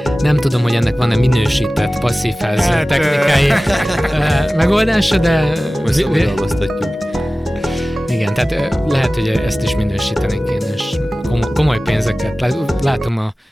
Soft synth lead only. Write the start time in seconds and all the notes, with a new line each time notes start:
Already playing: C#5
0.21 B4
0.52 C#5
0.84 B4
1.47 C#5
1.78 F#5
2.41 D#5
2.73 C#5
3.05 A#4
3.23 C#5
3.99 A#4
4.31 D#5
4.94 C#5
5.26 B4
5.57 C#5
5.89 B4
6.52 B4
6.84 D#5
7.47 C#5
7.79 B4
8.10 D#5
8.41 E5
9.05 B4
9.37 D#5
10.00 C#5
10.31 B4
10.63 C#5
10.94 B4
11.57 B4
11.89 D#5
12.20 C#5
12.84 G#4